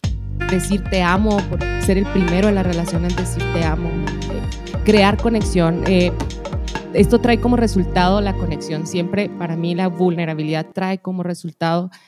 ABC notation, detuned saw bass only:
X:1
M:4/4
L:1/16
Q:"Swing 16ths" 1/4=134
K:Gm
V:1 name="Detuned saw bass" clef=bass
G,,,8 B,,,2 G,,,6- | G,,,3 A,,,4- A,,, z2 B,,,6- | B,,,2 G,,,6 z2 G,,,4 G,,,2- | G,,, z2 A,,,4- A,,, z6 G,,,2- |
G,,,12 z4 | z16 |]